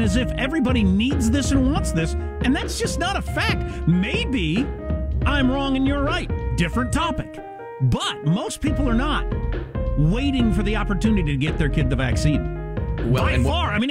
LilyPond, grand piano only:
\new Staff \with { instrumentName = "Grand piano" } { \time 4/4 \key f \minor \tempo 4 = 139 ees'8 ees'8 g'8 bes'8 r8 aes'8 ees'8 r8 | ees'8 f'8 aes'8 bes'8 r8 c''4 f''8 | f'8 f'8 aes'8 bes'8 r8 aes'8 ees'8 r8 | ees'8 f'8 g'8 aes'8 r8 bes'4 ees''8 |
ees'8 ees'8 g'8 bes'8 r8 aes'8 ees'8 r8 | ees'8 f'8 aes'8 bes'8 r8 c''4 f''8 | f'8 f'8 aes'8 bes'8 r8 aes'8 ees'8 r8 | ees'8 f'8 aes'8 bes'8 r8 c''4 ees''8 | }